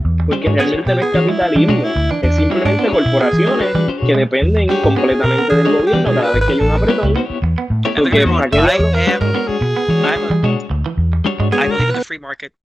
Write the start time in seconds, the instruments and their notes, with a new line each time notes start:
0.05 fingered electric bass E2
0.20 muted clean electric guitar stroke
0.32 clean electric guitar G3 D4 F#4 G#4 C#5
0.46 fingered electric bass G#2, clean electric guitar G#3
0.59 clean electric guitar B3 D4 F#4 G#4 C#5, alto saxophone G#4
0.74 muted fingered electric bass stroke
0.86 fingered electric bass B2, alto saxophone G4, muted clean electric guitar stroke
1.02 clean electric guitar B3, alto saxophone G#4
1.14 fingered electric bass E3, clean electric guitar D4 F#4 G#4 C#5
1.29 clean electric guitar G#3, alto saxophone E4
1.42 muted fingered electric bass stroke, muted clean electric guitar stroke
1.55 fingered electric bass E3, clean electric guitar G3, alto saxophone D4
1.68 fingered electric bass B2, clean electric guitar G#3 D4 F#4 G#4 C#5
1.84 alto saxophone E4
1.96 fingered electric bass D2, muted clean electric guitar stroke
2.10 clean electric guitar E3, alto saxophone D4
2.23 fingered electric bass E2, alto saxophone D4
2.38 muted clean electric guitar stroke
2.50 clean electric guitar G3 D4 F#4 G#4 C#5, alto saxophone E4
2.65 fingered electric bass G#2, clean electric guitar G#3, alto saxophone D4
2.78 clean electric guitar B3 D4 F#4 G#4 C#5
2.92 alto saxophone E4, muted fingered electric bass stroke
3.06 fingered electric bass B2, muted clean electric guitar stroke
3.21 clean electric guitar B3, alto saxophone G#4
3.33 fingered electric bass E3
3.47 clean electric guitar G#3 D4 F#4 G#4 C#5
3.60 alto saxophone B4, muted fingered electric bass stroke, muted clean electric guitar stroke
3.75 fingered electric bass E3, clean electric guitar G3 D4 F#4 G#4 D5
3.88 clean electric guitar D4 F#4 G#4 C#5, muted fingered electric bass stroke
4.02 fingered electric bass B2
4.15 clean electric guitar G#3
4.42 fingered electric bass E2
4.57 muted clean electric guitar stroke
4.69 clean electric guitar G3 D4 F#4 G#4 C#5, alto saxophone G4
4.84 fingered electric bass G#2, clean electric guitar G#3
4.96 clean electric guitar B3 D4 F#4 G#4 C#5, alto saxophone G#4
5.11 muted fingered electric bass stroke
5.23 fingered electric bass B2, alto saxophone A#4, muted clean electric guitar stroke
5.38 clean electric guitar B3
5.50 fingered electric bass E3, alto saxophone G#4
5.65 clean electric guitar G#3 D4 F#4 G#4 C#5
5.79 muted fingered electric bass stroke, muted clean electric guitar stroke
5.87 alto saxophone G4
5.93 fingered electric bass E3, clean electric guitar G3 D4 F#4 G#4 D5
6.05 fingered electric bass B2, clean electric guitar G#3 D4 F#4 G#4 C#5, alto saxophone G#4
6.23 alto saxophone B4
6.34 fingered electric bass G#1, muted clean electric guitar stroke
6.41 alto saxophone B4
6.48 clean electric guitar E3
6.59 fingered electric bass A1, alto saxophone A4
6.75 alto saxophone B4, muted clean electric guitar stroke
6.88 clean electric guitar G3 B3 E4 G4 C#5
7.03 fingered electric bass C#2, clean electric guitar A3
7.16 clean electric guitar B3 E4 G4 C#5
7.30 muted fingered electric bass stroke
7.42 fingered electric bass E2, muted clean electric guitar stroke
7.58 clean electric guitar B3
7.70 fingered electric bass A2
7.85 clean electric guitar A3 B3 E4 G4 C#5
7.97 muted fingered electric bass stroke, muted clean electric guitar stroke
8.12 fingered electric bass A2, clean electric guitar G3 B3 E4 G4 E5
8.24 fingered electric bass E2, clean electric guitar B3 E4 G4 C#5
8.52 fingered electric bass F#1, clean electric guitar A3, alto saxophone E5
8.66 alto saxophone C#5
8.79 fingered electric bass E2
8.94 alto saxophone A#4, muted clean electric guitar stroke
9.06 clean electric guitar G3 G#3 D4 F#4 C#5, alto saxophone B4
9.21 fingered electric bass G#2, clean electric guitar G#3, alto saxophone A#4
9.34 clean electric guitar G#3 B3 D4 F#4 C#5
9.48 alto saxophone G#4, muted fingered electric bass stroke
9.61 fingered electric bass B2, muted clean electric guitar stroke
9.76 clean electric guitar B3
9.88 fingered electric bass E3, clean electric guitar G#3 D4 F#4 C#5
10.03 clean electric guitar G#3 D4 F#4 C#5
10.16 muted fingered electric bass stroke, muted clean electric guitar stroke
10.30 fingered electric bass E3, clean electric guitar G3
10.43 fingered electric bass B2, clean electric guitar G#3 D4 F#4 C#5
10.70 fingered electric bass D2, muted clean electric guitar stroke
10.86 clean electric guitar E3
10.97 fingered electric bass E2
11.13 muted clean electric guitar stroke
11.25 clean electric guitar G3 G#3 D4 F#4 C#5
11.39 fingered electric bass G#2, clean electric guitar G#3
11.52 clean electric guitar G#3 B3 D4 F#4 C#5, alto saxophone G#4
11.67 muted fingered electric bass stroke
11.71 alto saxophone A#4
11.79 fingered electric bass B2, muted clean electric guitar stroke
11.90 alto saxophone B4
11.95 clean electric guitar B3